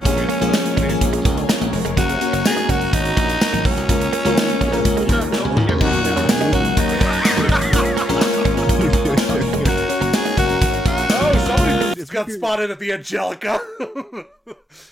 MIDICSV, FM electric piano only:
0, 0, Header, 1, 2, 480
1, 0, Start_track
1, 0, Key_signature, 6, "major"
1, 0, Tempo, 480000
1, 52, Time_signature, 4, 2, 24, 8
1, 11937, End_track
2, 0, Start_track
2, 0, Title_t, "FM electric piano"
2, 0, Program_c, 0, 5
2, 0, Control_c, 0, 64, 127
2, 47, Note_on_c, 0, 53, 74
2, 50, Note_on_c, 0, 56, 71
2, 53, Note_on_c, 0, 58, 70
2, 58, Note_on_c, 0, 61, 70
2, 58, Note_on_c, 0, 68, 84
2, 64, Control_c, 0, 64, 0
2, 243, Control_c, 0, 64, 127
2, 298, Note_off_c, 0, 53, 0
2, 299, Note_off_c, 0, 56, 0
2, 301, Note_off_c, 0, 58, 0
2, 303, Note_off_c, 0, 61, 0
2, 303, Note_off_c, 0, 68, 0
2, 410, Note_on_c, 0, 53, 92
2, 411, Note_on_c, 0, 56, 84
2, 413, Note_on_c, 0, 58, 85
2, 416, Note_on_c, 0, 61, 92
2, 418, Note_on_c, 0, 68, 105
2, 742, Note_off_c, 0, 53, 0
2, 742, Note_off_c, 0, 56, 0
2, 743, Note_off_c, 0, 58, 0
2, 745, Note_off_c, 0, 61, 0
2, 746, Note_off_c, 0, 68, 0
2, 887, Note_on_c, 0, 53, 89
2, 890, Note_on_c, 0, 56, 82
2, 892, Note_on_c, 0, 58, 86
2, 896, Note_on_c, 0, 61, 81
2, 899, Note_on_c, 0, 68, 99
2, 1551, Note_off_c, 0, 53, 0
2, 1552, Note_off_c, 0, 56, 0
2, 1553, Note_off_c, 0, 58, 0
2, 1555, Note_off_c, 0, 61, 0
2, 1557, Note_off_c, 0, 68, 0
2, 1967, Note_on_c, 0, 58, 74
2, 1972, Note_on_c, 0, 61, 70
2, 1980, Note_on_c, 0, 66, 79
2, 1984, Control_c, 0, 64, 0
2, 2135, Note_off_c, 0, 58, 0
2, 2138, Note_off_c, 0, 61, 0
2, 2141, Note_off_c, 0, 66, 0
2, 2189, Control_c, 0, 64, 127
2, 2211, Note_on_c, 0, 58, 76
2, 2218, Note_on_c, 0, 61, 71
2, 2224, Note_on_c, 0, 66, 90
2, 2542, Note_off_c, 0, 58, 0
2, 2545, Note_off_c, 0, 61, 0
2, 2548, Note_off_c, 0, 66, 0
2, 2688, Note_on_c, 0, 58, 81
2, 2693, Note_on_c, 0, 61, 71
2, 2698, Note_on_c, 0, 66, 92
2, 3351, Note_off_c, 0, 58, 0
2, 3354, Note_off_c, 0, 61, 0
2, 3356, Note_off_c, 0, 66, 0
2, 3888, Note_on_c, 0, 56, 74
2, 3892, Note_on_c, 0, 58, 65
2, 3894, Note_on_c, 0, 61, 67
2, 3897, Note_on_c, 0, 65, 71
2, 3901, Note_on_c, 0, 70, 86
2, 3905, Control_c, 0, 64, 0
2, 4056, Control_c, 0, 64, 127
2, 4138, Note_off_c, 0, 56, 0
2, 4140, Note_off_c, 0, 58, 0
2, 4141, Note_off_c, 0, 61, 0
2, 4142, Note_off_c, 0, 65, 0
2, 4144, Note_off_c, 0, 70, 0
2, 4248, Note_on_c, 0, 56, 92
2, 4251, Note_on_c, 0, 58, 84
2, 4252, Note_on_c, 0, 61, 86
2, 4256, Note_on_c, 0, 65, 87
2, 4258, Note_on_c, 0, 70, 106
2, 4581, Note_off_c, 0, 56, 0
2, 4582, Note_off_c, 0, 58, 0
2, 4583, Note_off_c, 0, 61, 0
2, 4585, Note_off_c, 0, 65, 0
2, 4586, Note_off_c, 0, 70, 0
2, 4728, Note_on_c, 0, 56, 90
2, 4731, Note_on_c, 0, 58, 83
2, 4732, Note_on_c, 0, 61, 80
2, 4736, Note_on_c, 0, 65, 86
2, 4738, Note_on_c, 0, 70, 103
2, 5336, Note_on_c, 0, 80, 72
2, 5391, Note_off_c, 0, 56, 0
2, 5393, Note_off_c, 0, 58, 0
2, 5394, Note_off_c, 0, 61, 0
2, 5396, Note_off_c, 0, 65, 0
2, 5396, Note_off_c, 0, 70, 0
2, 5780, Note_off_c, 0, 80, 0
2, 5809, Note_on_c, 0, 54, 71
2, 5813, Note_on_c, 0, 58, 69
2, 5815, Note_on_c, 0, 61, 66
2, 5817, Note_on_c, 0, 63, 64
2, 5822, Note_on_c, 0, 70, 85
2, 5825, Control_c, 0, 64, 0
2, 5976, Note_off_c, 0, 54, 0
2, 5978, Note_off_c, 0, 58, 0
2, 5979, Note_off_c, 0, 61, 0
2, 5980, Note_off_c, 0, 63, 0
2, 5982, Note_off_c, 0, 70, 0
2, 6019, Control_c, 0, 64, 127
2, 6044, Note_on_c, 0, 54, 74
2, 6048, Note_on_c, 0, 58, 67
2, 6051, Note_on_c, 0, 61, 68
2, 6054, Note_on_c, 0, 63, 69
2, 6057, Note_on_c, 0, 70, 80
2, 6378, Note_off_c, 0, 54, 0
2, 6381, Note_off_c, 0, 58, 0
2, 6382, Note_off_c, 0, 61, 0
2, 6384, Note_off_c, 0, 63, 0
2, 6385, Note_off_c, 0, 70, 0
2, 6525, Note_on_c, 0, 54, 79
2, 6528, Note_on_c, 0, 58, 75
2, 6532, Note_on_c, 0, 61, 70
2, 6533, Note_on_c, 0, 63, 68
2, 6537, Note_on_c, 0, 70, 85
2, 7190, Note_off_c, 0, 54, 0
2, 7192, Note_off_c, 0, 58, 0
2, 7193, Note_off_c, 0, 61, 0
2, 7194, Note_off_c, 0, 63, 0
2, 7196, Note_off_c, 0, 70, 0
2, 7730, Note_on_c, 0, 56, 77
2, 7732, Note_on_c, 0, 58, 70
2, 7734, Note_on_c, 0, 61, 69
2, 7736, Note_on_c, 0, 65, 71
2, 7740, Note_on_c, 0, 70, 84
2, 7744, Control_c, 0, 64, 0
2, 7918, Control_c, 0, 64, 127
2, 7979, Note_off_c, 0, 56, 0
2, 7980, Note_off_c, 0, 58, 0
2, 7981, Note_off_c, 0, 61, 0
2, 7982, Note_off_c, 0, 65, 0
2, 7984, Note_off_c, 0, 70, 0
2, 8086, Note_on_c, 0, 56, 99
2, 8088, Note_on_c, 0, 58, 89
2, 8092, Note_on_c, 0, 61, 92
2, 8097, Note_on_c, 0, 65, 89
2, 8098, Note_on_c, 0, 70, 110
2, 8420, Note_off_c, 0, 56, 0
2, 8420, Note_off_c, 0, 58, 0
2, 8423, Note_off_c, 0, 61, 0
2, 8425, Note_off_c, 0, 65, 0
2, 8426, Note_off_c, 0, 70, 0
2, 8567, Note_on_c, 0, 56, 88
2, 8571, Note_on_c, 0, 58, 81
2, 8573, Note_on_c, 0, 61, 83
2, 8577, Note_on_c, 0, 65, 83
2, 8580, Note_on_c, 0, 70, 107
2, 9231, Note_off_c, 0, 56, 0
2, 9233, Note_off_c, 0, 58, 0
2, 9234, Note_off_c, 0, 61, 0
2, 9236, Note_off_c, 0, 65, 0
2, 9237, Note_off_c, 0, 70, 0
2, 9646, Note_on_c, 0, 61, 78
2, 9652, Note_on_c, 0, 66, 73
2, 9660, Note_on_c, 0, 70, 85
2, 9666, Control_c, 0, 64, 0
2, 9814, Note_off_c, 0, 61, 0
2, 9817, Note_off_c, 0, 66, 0
2, 9821, Note_off_c, 0, 70, 0
2, 9841, Control_c, 0, 64, 127
2, 9884, Note_on_c, 0, 61, 76
2, 9890, Note_on_c, 0, 66, 73
2, 9896, Note_on_c, 0, 73, 88
2, 10219, Note_off_c, 0, 61, 0
2, 10222, Note_off_c, 0, 66, 0
2, 10225, Note_off_c, 0, 73, 0
2, 10371, Note_on_c, 0, 61, 78
2, 10376, Note_on_c, 0, 66, 77
2, 10383, Note_on_c, 0, 70, 86
2, 11033, Note_off_c, 0, 61, 0
2, 11036, Note_off_c, 0, 66, 0
2, 11039, Note_off_c, 0, 70, 0
2, 11571, Note_on_c, 0, 56, 79
2, 11575, Note_on_c, 0, 58, 69
2, 11578, Note_on_c, 0, 61, 67
2, 11581, Note_on_c, 0, 65, 70
2, 11583, Note_on_c, 0, 70, 82
2, 11586, Control_c, 0, 64, 0
2, 11730, Control_c, 0, 64, 127
2, 11819, Note_off_c, 0, 56, 0
2, 11822, Note_off_c, 0, 58, 0
2, 11823, Note_off_c, 0, 61, 0
2, 11825, Note_off_c, 0, 65, 0
2, 11826, Note_off_c, 0, 70, 0
2, 11937, End_track
0, 0, End_of_file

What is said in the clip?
movie at the film, the basement of the film forum, and folding chairs. So yeah, so Shut if you don't can look at me, label a movie. Oh, somebody I mean, just got spotted at the Angelika.